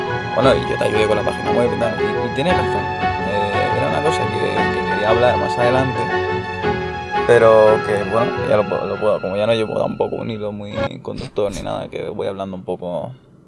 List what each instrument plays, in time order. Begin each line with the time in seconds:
Already playing: sub bass E1, french horn section F#3 G#4, glass harmonica B3 F#5 G#5, violin section G#5 B5 C6
0.07 double bass section E1, cello section E2, viola section F#4, violin section B4, felt piano F#6, taiko low-mid
0.42 double bass section E1, cello section E2, viola section F#4, violin section G#4, taiko
0.94 cello section E2, viola section F#4, violin section G#4, taiko
1.11 double bass section E1, cello section E2, viola section F#4, violin section B4
1.36 violin section C#6
1.46 double bass section E1, cello section E2, viola section F#4, violin section G#4
1.63 cello section E2, viola section F#4, violin section B4, taiko low-mid
1.80 double bass section E1, cello section E2, viola section F#4, violin section E5
1.97 cello section E2, viola section F#4, violin section G#4
2.15 double bass section E1, cello section E2, viola section F#4, violin section B4, taiko low-mid
2.49 sub bass F#1, double bass section F#1, cello section F#2, timpani F#2, french horn section F#3 A4, viola section F#4, violin section F#4 A5 C#6 D#6 E6, glass harmonica C#5 F#5 A5, felt piano A5 G#6, taiko
3.01 cello section F#2, viola section F#4, violin section F#4, taiko
3.18 double bass section F#1, cello section F#2, viola section F#4, violin section A4
3.53 double bass section F#1, cello section F#2, viola section F#4, violin section F#4
3.70 cello section F#2, viola section F#4, violin section A4, taiko low-mid
3.88 double bass section F#1, cello section F#2, viola section F#4, violin section C#5
4.05 cello section F#2, viola section F#4, violin section F#4
4.22 double bass section F#1, cello section F#2, viola section F#4, violin section A4, taiko low-mid
4.56 double bass section F#1, cello section F#2, viola section F#4, violin section F#4, taiko
4.91 felt piano F#5 F#6
5.08 cello section F#2, viola section F#4, violin section F#4, taiko
5.26 double bass section F#1, cello section F#2, viola section F#4, violin section A4
5.61 double bass section F#1, cello section F#2, viola section F#4, violin section F#4
5.77 cello section F#2, viola section F#4, violin section A4, taiko low-mid
5.94 double bass section F#1, cello section F#2, viola section F#4, violin section C#5
6.11 cello section F#2, violin section F#4, viola section F#4
6.28 double bass section F#1, cello section F#2, viola section F#4, violin section A4, taiko low-mid
6.62 sub bass E1, double bass section E1, cello section E2, french horn section F#3 G#4, viola section F#4, violin section G#4 G#5 E6, glass harmonica B4 G#5, taiko
7.14 cello section E2, viola section F#4, violin section G#4, taiko
7.32 double bass section E1, cello section E2, viola section F#4, violin section B4 F6
7.66 double bass section E1, cello section E2, viola section F#4, violin section G#4, felt piano E6
7.84 cello section E2, viola section F#4, violin section B4, taiko low-mid
8.01 double bass section E1, cello section E2, viola section F#4, violin section E5
8.18 cello section E2, viola section F#4, violin section G#4
8.36 double bass section E1, cello section E2, viola section F#4, violin section B4, taiko low-mid
8.71 sub bass F1
10.76 sub bass A#1, double bass section A#1, cello section A#2, viola section F4, violin section C#5 G#5 A#5 E6, felt piano C#5 C#6, taiko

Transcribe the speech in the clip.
bueno, y yo te ayudé con la página web y tal. Y, y tienes razón. Eh, era una cosa que, que quería hablar más adelante. Pero que, bueno, ya lo, puedo- lo puedo, como ya no llevo tampoco un hilo muy conductor ni nada, que voy hablando un poco